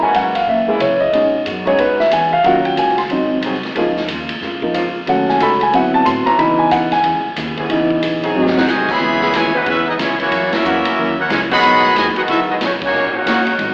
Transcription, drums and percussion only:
0.14 hi-hat pedal, ride
0.35 ride
0.80 hi-hat pedal, ride
1.13 ride
1.46 hi-hat pedal, ride
1.67 ride
1.78 ride
2.00 snare
2.11 hi-hat pedal, ride
2.44 ride
2.65 ride
2.77 hi-hat pedal, ride
2.89 snare
2.98 snare, ride
3.10 ride
3.42 hi-hat pedal, ride
3.54 snare
3.63 snare, ride
3.75 ride
3.97 snare
4.08 hi-hat pedal, ride
4.29 ride
4.41 snare
4.62 kick
4.74 hi-hat pedal, ride
5.07 ride
5.29 snare
5.40 hi-hat pedal, ride
5.61 ride
5.73 ride
6.06 hi-hat pedal, ride
6.27 ride
6.39 ride
6.71 hi-hat pedal, ride
6.92 snare, ride
7.04 ride
7.36 snare, hi-hat pedal, ride
7.57 kick, ride
7.70 ride
7.90 kick
8.02 hi-hat pedal, ride
8.23 ride
8.47 snare
8.57 snare
8.68 snare, hi-hat pedal
8.89 kick, crash
9.21 snare
9.33 snare, hi-hat pedal, ride
9.66 ride
9.99 snare, hi-hat pedal, ride
10.20 ride
10.32 ride
10.52 snare, ride
10.65 hi-hat pedal
10.85 ride
11.30 snare, hi-hat pedal, ride
11.51 ride
11.63 ride
11.85 snare
11.96 snare, hi-hat pedal, ride
12.16 ride
12.28 ride
12.61 snare, hi-hat pedal, ride
12.82 kick, crash
13.27 snare, hi-hat pedal, ride
13.47 ride
13.59 ride

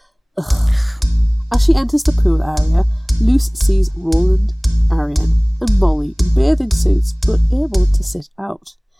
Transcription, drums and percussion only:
0.50 closed hi-hat
1.02 closed hi-hat
1.54 closed hi-hat
2.05 closed hi-hat
2.57 closed hi-hat
3.09 closed hi-hat
3.61 closed hi-hat
4.12 closed hi-hat
4.64 closed hi-hat
5.16 closed hi-hat
5.68 closed hi-hat
6.19 closed hi-hat
6.71 closed hi-hat
7.23 closed hi-hat
7.74 closed hi-hat

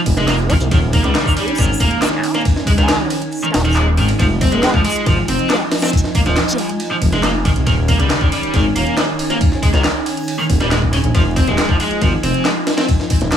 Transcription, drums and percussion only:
0.06 kick, open hi-hat, ride
0.17 snare, closed hi-hat
0.28 snare, clap, closed hi-hat, ride
0.50 kick, open hi-hat, ride
0.61 closed hi-hat
0.71 kick, closed hi-hat, ride
0.93 kick, open hi-hat, ride
1.04 closed hi-hat
1.15 snare, clap, closed hi-hat, ride
1.26 kick
1.37 open hi-hat, ride
1.48 closed hi-hat
1.58 kick, closed hi-hat, ride
1.80 kick, open hi-hat, ride
1.91 closed hi-hat
2.02 snare, clap, closed hi-hat, ride
2.23 open hi-hat, ride
2.34 snare, closed hi-hat
2.45 kick, closed hi-hat, ride
2.56 snare
2.67 kick, open hi-hat, ride
2.78 snare, closed hi-hat
2.89 snare, clap, closed hi-hat, ride
3.10 open hi-hat, ride
3.22 closed hi-hat
3.33 closed hi-hat
3.54 snare, open hi-hat, ride
3.65 closed hi-hat
3.76 clap, closed hi-hat
3.97 open hi-hat
4.08 closed hi-hat, ride
4.19 kick, closed hi-hat, ride
4.41 kick, open hi-hat, ride
4.52 closed hi-hat
4.63 snare, clap, closed hi-hat, ride
4.74 kick
4.85 open hi-hat, ride
4.96 closed hi-hat
5.06 kick, closed hi-hat, ride
5.28 open hi-hat, ride
5.39 closed hi-hat
5.50 snare, clap, closed hi-hat, ride
5.72 snare, open hi-hat, ride
5.82 snare, closed hi-hat, ride
5.93 kick, closed hi-hat, ride
6.04 snare
6.15 kick, open hi-hat, ride
6.26 snare, closed hi-hat
6.36 snare, clap, closed hi-hat, ride
6.58 open hi-hat, ride
6.69 closed hi-hat
6.80 closed hi-hat, ride
7.02 kick, open hi-hat, ride
7.13 snare, closed hi-hat
7.23 snare, clap, closed hi-hat, ride
7.45 kick, open hi-hat, ride
7.56 closed hi-hat
7.67 kick, closed hi-hat, ride
7.88 kick, open hi-hat, ride
8.00 closed hi-hat
8.10 snare, clap, closed hi-hat, ride
8.21 kick
8.32 open hi-hat, ride
8.43 closed hi-hat
8.54 kick, closed hi-hat, ride
8.76 open hi-hat, ride
8.87 closed hi-hat
8.97 snare, clap, closed hi-hat, ride
9.19 open hi-hat, ride
9.30 snare, closed hi-hat
9.41 kick, closed hi-hat, ride
9.52 snare
9.63 kick, open hi-hat, ride
9.74 snare, closed hi-hat
9.84 snare, clap, closed hi-hat, ride
10.06 open hi-hat, ride
10.17 closed hi-hat
10.28 closed hi-hat, ride
10.50 kick, open hi-hat, ride
10.61 snare, closed hi-hat
10.71 snare, clap, closed hi-hat, ride
10.82 kick
10.93 open hi-hat, ride
11.04 closed hi-hat
11.15 kick, closed hi-hat, ride
11.36 kick, open hi-hat, ride
11.47 closed hi-hat
11.58 snare, clap, closed hi-hat, ride
11.69 kick
11.80 open hi-hat, ride
11.91 closed hi-hat
12.02 kick, closed hi-hat, ride
12.23 open hi-hat, ride
12.34 closed hi-hat
12.45 snare, clap, closed hi-hat, ride
12.67 snare, open hi-hat, ride
12.78 snare, closed hi-hat, ride
12.88 kick, closed hi-hat, ride
13.00 snare
13.10 kick, open hi-hat, ride
13.21 snare, closed hi-hat
13.32 snare, clap, closed hi-hat, ride

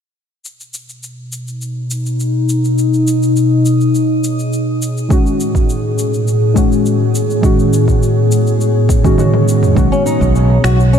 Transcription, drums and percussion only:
0.45 cabasa
0.60 cabasa
0.74 cabasa
0.89 cabasa
1.03 cabasa
1.32 cabasa
1.48 cabasa
1.61 cabasa
1.91 cabasa
2.06 cabasa
2.20 cabasa
2.49 cabasa
2.65 cabasa
2.78 cabasa
2.94 cabasa
3.07 cabasa
3.23 cabasa
3.36 cabasa
3.65 cabasa
3.81 cabasa
3.95 cabasa
4.24 cabasa
4.39 cabasa
4.53 cabasa
4.82 cabasa
4.97 cabasa
5.10 kick, cabasa
5.26 cabasa
5.40 cabasa
5.55 kick, cabasa
5.69 cabasa
5.99 cabasa
6.14 cabasa
6.28 cabasa
6.56 kick, cabasa
6.72 cabasa
6.86 cabasa
7.15 cabasa
7.30 cabasa
7.43 kick, cabasa
7.59 cabasa
7.73 cabasa
7.88 kick, cabasa
8.03 cabasa
8.32 cabasa
8.47 cabasa
8.61 cabasa
8.89 kick, cabasa
9.04 kick, cabasa
9.18 high tom, cabasa
9.34 high tom
9.48 cabasa
9.63 mid tom, cabasa
9.77 kick, cabasa
9.93 cabasa
10.06 cabasa
10.21 kick, cabasa
10.36 cabasa
10.64 finger snap, cabasa
10.80 cabasa
10.94 cabasa

